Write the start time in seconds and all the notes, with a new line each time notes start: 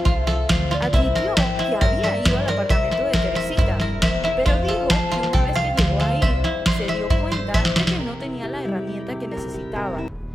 Already playing: A4 F5
0.05 C2 A3 C4 F4 A4, kick, snare
0.20 E5
0.27 C4 F4 A4, snare
0.49 D2 F3 A3 C4 F4 A4 F5, kick, snare
0.71 F4 A4 D5, snare
0.75 C4
0.82 snare
0.93 C2 C3 E3 G3 C4 E4 A#4 E5, kick, snare
1.15 A#4, snare
1.37 C3 E3 G3 C4 E4 E5 G5, kick, snare
1.41 A#4
1.59 E4 E5, snare
1.81 G2 G3 C4 E4 A#4, kick, snare
1.85 A#4
2.04 G3 C4 E4 A#4 D5 E5, snare
2.25 G2 C3 E3 G3 C4 E4 A#4 C5, kick, snare
2.47 G3 C4 E4 A#4 D5, snare
2.69 C2 C3 E3 G3 C4 E4 A#4 E5, kick, snare
2.91 E4, snare
3.13 C3 E3 G3 C4 E4 A#4, kick, snare
3.35 E5, snare
3.57 G2 G3 C4 E4 A#4, kick, snare
3.80 G3 C4 E4 A#4, snare
4.02 E2 C3 E3 G3 C4 E4 A#4 E5, kick, snare
4.23 G3 C4 E4 A#4 E5, snare
4.45 F2 F3 A3 C4 F4 C5 F5, kick, snare
4.68 A4, snare
4.90 F3 A3 C4 F4 C5 F5 A5, kick, snare
5.12 F4, snare
5.23 snare
5.33 C2 A3 C4 F4 A4 G5, kick, snare
5.37 C5
5.55 C4 F4 C5 F5, snare
5.77 D2 F3 A3 C4 F4 C5, kick, snare
6.00 C4 F4 A4 C5 F5, snare
6.21 C2 C3 E3 G3 D4 E4 C5 E5, kick, snare
6.44 E4, snare
6.66 C3 E3 G3 D4 E4 C5, kick, snare
6.88 E5, snare
7.10 G2 G3 D4 E4 C5, kick, snare
7.32 G3 D4 E4 C5, snare
7.54 A#1 C3 E3 G3 D4 E4 C5 E5, kick, snare
7.65 snare
7.76 C2 G3 D4 E4 C5, snare
7.87 snare
7.98 C3 A#4
8.21 E4
8.43 G4
8.64 G3 E4
8.87 G4
9.09 C3
9.31 A#4
9.54 G4
9.75 C3 A#4
9.98 E4